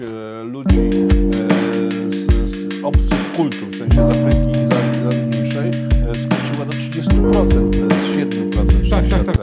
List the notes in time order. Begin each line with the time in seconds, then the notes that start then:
0.66 G3 D4, closed hi-hat
0.70 F4, kick
0.77 A#4
0.92 closed hi-hat
1.10 kick, closed hi-hat
1.33 closed hi-hat
1.50 snare, closed hi-hat
1.73 closed hi-hat
1.91 closed hi-hat
2.12 closed hi-hat
2.29 kick, closed hi-hat
2.53 closed hi-hat
2.71 closed hi-hat
2.93 kick, closed hi-hat
3.11 snare, closed hi-hat
3.34 closed hi-hat
3.51 closed hi-hat
3.73 closed hi-hat
3.87 C3 A#3
3.91 D4, kick, closed hi-hat
3.97 D#4 D5
4.13 closed hi-hat
4.31 kick, closed hi-hat
4.54 closed hi-hat
4.71 snare, closed hi-hat
4.94 closed hi-hat
5.11 closed hi-hat
5.33 closed hi-hat
5.51 closed hi-hat
5.73 closed hi-hat
5.91 kick, closed hi-hat
6.14 closed hi-hat
6.31 snare, closed hi-hat
6.53 closed hi-hat
6.71 closed hi-hat
6.92 closed hi-hat
7.07 G1 G3 D4, kick, closed hi-hat
7.14 F4 G#4
7.24 A#4
7.33 closed hi-hat
7.51 kick, closed hi-hat
7.73 closed hi-hat
7.90 snare, closed hi-hat
8.14 closed hi-hat
8.31 closed hi-hat
8.52 A#1, closed hi-hat
8.69 kick, closed hi-hat
8.93 closed hi-hat
9.11 closed hi-hat